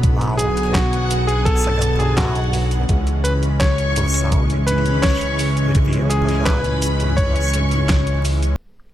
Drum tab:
HH |xxxxxxxxxxxxxxox|xxxxxxxxxxxxxxox|xxxxxxxxxxxxxxox|
SH |xxxxxxxxxxxxxxxx|xxxxxxxxxxxxxxxx|xxxxxxxxxxxxxxxx|
CP |----x-------x---|----x-------x---|----x-------x---|
SD |----o-------o---|----o-------o---|----o-------o---|
BD |o---o---o---o---|o---o---o---o---|o---o---o---o---|